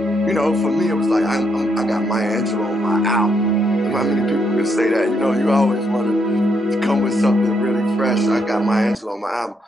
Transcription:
Already playing: E2 G#3 C#4 E4 C#5
0.94 F#4
1.70 B4
8.79 G#4

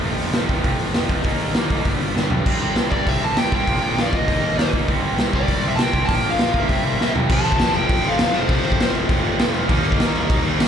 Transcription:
0.03 F1 F2 C3 F3 A3 C4, open hi-hat
0.18 F1, open hi-hat
0.33 F1 F2 C3 F3 A3 C4, snare, open hi-hat
0.49 F1 F2 C3 F3 A3 C4, kick, open hi-hat
0.64 F1 F2 C3 F3 A3 C4, kick, open hi-hat
0.79 F1, open hi-hat
0.94 F1 F2 C3 F3 A3 C4, snare, open hi-hat
1.09 F2 C3 F3 A3 C4, kick, open hi-hat
1.24 D#2 D#3 G3 A#3 D#4, kick, open hi-hat
1.40 D#2, open hi-hat
1.54 D#2 D#3 G3 A#3 D#4, snare, open hi-hat
1.70 A2 D#3 G3 A#3 D#4, kick, open hi-hat
1.85 G1 G2 D3 F3 G3 B3 D4, kick, open hi-hat
2.00 G1, open hi-hat
2.16 G1 G2 D3 F3 G3 B3 D4, snare
2.29 B1 F3 G3 B3 D4, floor tom
2.34 G2 D3
2.46 C2 C3 G3 C4 E4, kick, crash
2.62 C3 G3 C4 E4
2.76 C2 C3 G3 C4 E4, snare, open hi-hat
2.91 C2 C3 G3 C4 E4 D5, kick
3.07 C2 C3 G3 C4 E4 E5, kick, open hi-hat
3.23 C2 C3 G3 C4 E4 A5
3.37 C2 C3 G3 C4 E4 G5, snare, open hi-hat
3.52 C2 C3 G3 C4 E4 G5, kick
3.67 A#1 A#2 D3 F3 A#3 F4, kick, open hi-hat
3.82 A#1 A#2 D3 F3 A#3 F4
3.97 A#1 A#2 D3 F3 A#3 F4 F5, snare, open hi-hat
4.06 D5
4.12 D2 A#2 D3 F3 A#3 F4 D#5, kick
4.28 D#2 D#3 G3 A#3 D#4, kick, open hi-hat
4.42 D#2 D#3 G3 A#3 D#4
4.57 D#2 D#3 G3 A#3 D#4, snare, open hi-hat
4.72 D2 D#3 G3 A#3 D#4, kick
4.88 C2 C3 G3 C4 E4, kick, open hi-hat
5.03 C3 G3 C4 E4
5.17 C2 C3 G3 C4 E4, snare, open hi-hat
5.33 C2 C3 G3 C4 E4 D5, kick
5.47 C2 C3 G3 C4 E4, kick, open hi-hat
5.62 C2 C3 G3 C4 E4
5.69 E5
5.76 C2 C3 G3 C4 E4 A5, snare, open hi-hat
5.82 G5
5.92 C2 C3 G3 C4 E4, kick
6.06 A#1 A#2 D3 F3 A#3 F4 A5, kick, open hi-hat
6.14 G5
6.23 A#1 A#2 D3 F3 A#3 F4
6.30 F5
6.38 A#1 A#2 D3 F3 A#3 F4, snare, open hi-hat
6.53 G2 A#2 D3 F3 A#3 F4, kick
6.59 E5
6.69 C2 C3 G3 C4 E4, kick, open hi-hat
6.84 C2 C3 G3 C4 E4
6.99 C2 C3 G3 C4 E4, snare
7.14 C2 C3 G3 C4 E4, floor tom
7.29 F1 F2 C3 F3 A3 C4 A5, kick, crash
7.45 F1, crash
7.52 kick
7.59 F2, snare, crash
7.74 F1 G5, crash
7.89 F1 F2 C3 F3, kick, crash
8.03 F1 F2 C3 F3, crash
8.09 F5
8.18 F2 C3 F3, snare, crash
8.33 F1 F2 C3 F3 A3 C4 C5, crash
8.47 F1 F2 C3 F3 A3 C4, kick, crash
8.64 F1, crash
8.72 kick
8.79 F1, snare, crash
8.95 crash
9.09 F1 F2 C3 F3, kick, crash
9.22 F2 C3 F3, crash
9.37 F1 F2 C3 F3, snare, crash
9.53 F1 F2 C3 F3 A3 C4, crash
9.67 D#2 D#3 G3 A#3 D#4, kick, crash
9.85 D#2, crash
9.92 kick
9.99 D#3, snare, crash
10.15 D#2, crash
10.30 D#2 D#3 A#3 D#4, kick, crash
10.43 D#2 D#3 A#3 D#4, crash
10.57 D#3 A#3 D#4, snare, crash

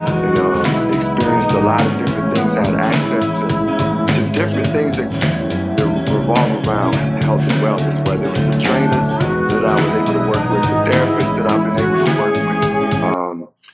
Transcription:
Already playing: D#4
0.04 E2 E3 F#3 G#3 B3 D#4, kick, closed hi-hat
0.09 F#4 D#5
0.36 kick, closed hi-hat
0.52 E2 G#3 B3 D#4, snare
0.64 B1 E3 G#3 B3 D#4 E4, snare, closed hi-hat
0.91 C#2 E3 G#3 B3 D#4, closed hi-hat
1.20 B1 E3 G#3 B3 D#4, kick, closed hi-hat
1.38 G#3 B3 D#4
1.49 G#1 E3 G#3 B3 D#4, kick, closed hi-hat
1.78 E3 G#3 B3 C#4 D#4, snare, closed hi-hat
1.95 G#3 B3 D#4
2.04 A1 A2 G#3 B3 C#4, kick, closed hi-hat
2.08 E4
2.35 A1 B3, closed hi-hat
2.60 D#4
2.64 A1 C#4, kick, closed hi-hat
2.81 G#3 C#4 E4, snare
2.92 A2 G#3 C#4 E4, snare, closed hi-hat
3.21 A1 A2 G#3 C#4 E4, closed hi-hat
3.49 kick, closed hi-hat
3.66 G#3 C#4 E4
3.78 A1 A2 G#3 C#4 E4, kick, closed hi-hat
4.07 G#1 A2 G#3 C#4 E4, snare, closed hi-hat
4.24 G#3 C#4 E4
4.36 G#1, closed hi-hat
4.52 G#3 C#4 E4
4.61 A1 A2 G3 B3 C#4, kick, closed hi-hat
4.65 E4
4.93 kick, closed hi-hat
5.09 A1 G3 C#4 E4, snare
5.21 E2 A2 G3 C#4 E4, snare, closed hi-hat
5.49 F#2 A2 G3 C#4 E4, closed hi-hat
5.77 E2 A2 G3 C#4 E4, kick, closed hi-hat
5.94 G3 C#4 E4
6.06 C#2 A2 G3 C#4 E4, kick, closed hi-hat
6.35 A2 G3 C#4 E4, snare, closed hi-hat
6.52 G3 C#4 E4
6.64 B1, kick, closed hi-hat
6.81 G3 C#4 E4
6.90 D2 D3 F#3 A3 C#4 E4 C#5, kick, closed hi-hat
6.95 F#4
7.21 D2, kick, closed hi-hat
7.37 F#3 A3 C#4, snare
7.49 D3 F#3 A3 C#4, snare, closed hi-hat
7.77 D2 D3 F#3 A3 C#4, closed hi-hat
8.06 kick, closed hi-hat
8.23 F#3 A3 C#4
8.34 D2 D3 F#3 A3 C#4, kick, closed hi-hat
8.52 closed hi-hat
8.63 D2 D3 F#3 A3 C#4 D4, snare, closed hi-hat
8.79 F#3 A3 C#4
8.92 D2, kick, closed hi-hat
9.09 F#3 A3 C#4
9.17 E2 E3 G#3 B3 F#4 G#4 D#5 D#6, kick, closed hi-hat
9.22 B3 D#4 F#4
9.49 kick, closed hi-hat
9.66 E2 G#3 B3 D#4, snare
9.77 E3 G#3 B3 D#4 E4, snare, closed hi-hat
10.05 B1 E3 G#3 B3 D#4, closed hi-hat
10.22 G#3 B3 D#4
10.33 B1 E3 G#3 B3 D#4, kick, closed hi-hat
10.50 G#3 B3 D#4
10.61 G#1 E3 G#3 B3 D#4, kick, closed hi-hat
10.90 E3 G#3 B3 D#4 E4, snare, closed hi-hat
11.07 G#3 B3 D#4
11.18 A1 A2 G#3 B3 C#4 E4 C#5 G#5 C#6, kick, closed hi-hat
11.23 G#4
11.48 A1 E4, closed hi-hat
11.77 A1 F#4, kick, closed hi-hat
11.94 G#3 C#4 E4, snare
12.06 A2 G#3 C#4 E4 G#4, snare, closed hi-hat
12.34 A1 A2 G#3 C#4 E4, closed hi-hat
12.51 G#3 C#4 E4
12.62 kick, closed hi-hat
12.80 G#3 C#4 E4
12.91 A1 A2 G#3 C#4 E4, kick, closed hi-hat

